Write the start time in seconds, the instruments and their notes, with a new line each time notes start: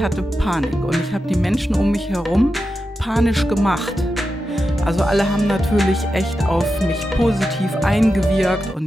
Already playing: 808-style bass D2, harp A#2 G3 A#3 D4, nylon-string guitar A4
0.12 808-style bass C2, nylon-string guitar D4, kick, closed hi-hat
0.32 nylon-string guitar D#4, closed hi-hat
0.43 808-style bass A#1
0.53 closed hi-hat
0.58 808-style bass C2
0.63 cross-stick
0.73 808-style bass C3, nylon-string guitar F4, kick
0.93 nylon-string guitar D#4, clap, closed hi-hat
1.24 nylon-string guitar D4
1.34 808-style bass G2, kick, closed hi-hat
1.44 808-style bass C2, kick
1.54 808-style bass C2, kick, closed hi-hat
1.74 808-style bass G1, nylon-string guitar D4, kick, closed hi-hat
1.94 nylon-string guitar D#4, closed hi-hat
2.15 closed hi-hat
2.25 cross-stick
2.34 808-style bass G1, nylon-string guitar F4, kick
2.55 nylon-string guitar G4, clap, closed hi-hat
2.76 closed hi-hat
2.96 closed hi-hat
3.16 808-style bass D2, nylon-string guitar A4, kick, closed hi-hat
3.36 808-style bass A#1, harp A#2, nylon-string guitar D4, kick, closed hi-hat, swell
3.56 harp F3, nylon-string guitar D#4, closed hi-hat
3.77 harp A#3, closed hi-hat
3.88 cross-stick
3.97 808-style bass A#1, nylon-string guitar F4, kick
4.17 nylon-string guitar D#4, cross-stick, clap, closed hi-hat
4.37 harp D4
4.48 nylon-string guitar D4
4.58 808-style bass A#1, kick, closed hi-hat
4.69 808-style bass A#1, kick
4.78 808-style bass A#1, harp F3, kick, closed hi-hat
4.98 808-style bass G1, harp D3, analog synth pad D3 A#3 G4 A#4, violin section D5, nylon-string guitar D5, kick, closed hi-hat, crash
5.18 harp G3, nylon-string guitar D#5, closed hi-hat
5.39 harp A#3, closed hi-hat
5.50 cross-stick
5.59 808-style bass D2, nylon-string guitar F5, violin section G5, kick
5.79 nylon-string guitar G5, clap, closed hi-hat
6.00 harp D4, closed hi-hat
6.20 violin section F5, closed hi-hat
6.40 808-style bass D2, harp G3, violin section G5, nylon-string guitar A5, kick, closed hi-hat
6.60 808-style bass C2, harp D#3, analog synth pad D#3 C4 C5, nylon-string guitar D5, violin section D#5, kick, closed hi-hat
6.81 harp G3, nylon-string guitar D#5, closed hi-hat
6.92 808-style bass A#1
7.01 harp C4, closed hi-hat
7.06 808-style bass C2
7.12 cross-stick
7.21 808-style bass C3, nylon-string guitar F5, kick
7.41 nylon-string guitar D#5, violin section G5, clap, closed hi-hat
7.62 harp D4
7.72 nylon-string guitar D5
7.82 808-style bass G2, violin section F5, kick, closed hi-hat
7.93 808-style bass C2, kick
8.02 808-style bass C2, harp G3, violin section G5, kick, closed hi-hat
8.23 808-style bass G1, analog synth pad D3 A#3 G4 A#4, harp D3, violin section D5, nylon-string guitar D5, kick, closed hi-hat
8.43 harp G3, nylon-string guitar D#5, closed hi-hat
8.63 harp A#3, closed hi-hat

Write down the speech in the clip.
hatte Panik und ich habe die Menschen um mich herum panisch gemacht. Also alle haben natürlich echt auf mich positiv eingewirkt und